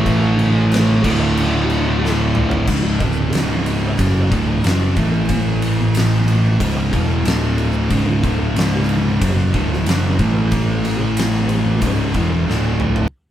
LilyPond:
<<
  \new Staff \with { instrumentName = "Distorted electric guitar" } { \clef bass \time 4/4 \key cis \minor \tempo 4 = 92 <a, e a>4. <d, a, d>2~ <d, a, d>8 | r1 | r1 | r1 |
r1 | }
  \new Staff \with { instrumentName = "Distorted electric guitar" } { \clef bass \time 4/4 \key cis \minor <a, e a>4. <d, a, d>2~ <d, a, d>8 | <cis, gis, cis>8 <d, a, d>8 <cis, gis, cis>4 <fis, cis fis>8 <d, a, d>8 <fis, cis fis>8 <a, e a>8~ | <a, e a>2 <cis, gis, cis>8 <e, b, e>8 <d, a, d>4 | <cis, gis, cis>8 <d, a, d>8 <cis, gis, cis>4 <fis, cis fis>8 <d, a, d>8 <fis, cis fis>8 <a, e a>8~ |
<a, e a>2 <cis, gis, cis>8 <e, b, e>8 <d, a, d>4 | }
  \new Staff \with { instrumentName = "Distorted electric guitar" } { \clef bass \time 4/4 \key cis \minor <a, e a>4. <d, a, d>2~ <d, a, d>8 | <cis, gis, cis>8 <d, a, d>8 <cis, gis, cis>4 <fis, cis fis>8 <d, a, d>8 <fis, cis fis>8 <a, e a>8~ | <a, e a>2 <cis, gis, cis>8 <e, b, e>8 <d, a, d>4 | <cis, gis, cis>8 <d, a, d>8 <cis, gis, cis>4 <fis, cis fis>8 <d, a, d>8 <fis, cis fis>8 <a, e a>8~ |
<a, e a>2 <cis, gis, cis>8 <e, b, e>8 <d, a, d>4 | }
  \new Staff \with { instrumentName = "Picked electric bass" } { \clef bass \time 4/4 \key cis \minor a,,4. d,,2~ d,,8 | cis,,8 d,,8 cis,,4 fis,,8 d,,8 fis,,8 a,,8~ | a,,2 cis,,8 e,,8 d,,4 | cis,,8 d,,8 cis,,4 fis,,8 d,,8 fis,,8 a,,8~ |
a,,2 cis,,8 e,,8 d,,4 | }
  \new DrumStaff \with { instrumentName = "Drums" } \drummode { \time 4/4 <cymc bd>8 cymc8 <cymc sn>8 <cymc bd>8 cymc8 cymc8 sn8 toml16 tomfh16 | <cymc bd>8 <bd cymr>8 <cymr sn>8 cymr8 <bd cymr>8 <bd cymr>8 <cymr sn>8 <bd cymr>8 | <bd cymr>8 cymr8 <cymr sn>8 cymr8 <bd cymr>8 <bd cymr>8 <cymr sn>8 cymr8 | <bd cymr>8 <bd cymr>8 <cymr sn>8 cymr8 <bd cymr>8 <bd cymr>16 sn16 <cymr sn>8 <bd cymr>8 |
<bd cymr>8 cymr8 <cymr sn>8 cymr8 <bd cymr>8 <bd cymr>8 sn8 toml16 tomfh16 | }
>>